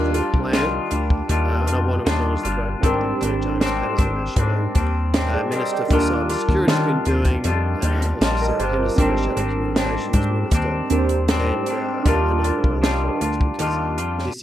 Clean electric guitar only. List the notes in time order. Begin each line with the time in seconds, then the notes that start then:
Already playing: D#3 G3 D4 F4
0.14 G3 D4 F4
0.52 D#3 G3 D4 F4
0.90 G3 D4 F4
1.28 D#3 G3 D4 F4
1.66 G3 D4 F4
2.05 D#3 G3 D4 F4
2.43 G3 D4 F4
2.82 G#2 G3 C4 D4
3.21 G3 C4 D4
3.60 G#2 G3 C4 D4
3.97 G3 C4 D4
4.36 G#2 G3 C4 D4
4.75 G3 C4 D4
5.14 G#2 G3 C4 D4
5.52 G3 C4 D4
5.91 D#3 G3 D4 F4
6.29 G3 D4 F4
6.68 D#3 G3 D4 F4
7.07 G3 D4 F4
7.44 D#3 G3 D4 F4
7.83 G3 D4 F4
8.21 D#3 G3 D4 F4
8.59 G3 D4 F4
8.98 G#2 G3 C4 D4
9.36 G3 C4 D4
9.75 G#2 G3 C4 D4
10.13 G3 C4 D4
10.52 G#2 G3 C4 D4
10.90 G3 C4 D4
11.29 G#2 G3 C4 D4
11.68 G3 C4 D4
12.05 D#3 G3 D4 F4
12.43 G3 D4 F4
12.82 D#3 G3 D4 F4
13.21 G3 D4 F4
13.59 D#3 G3 D4 F4
13.98 G3 D4 F4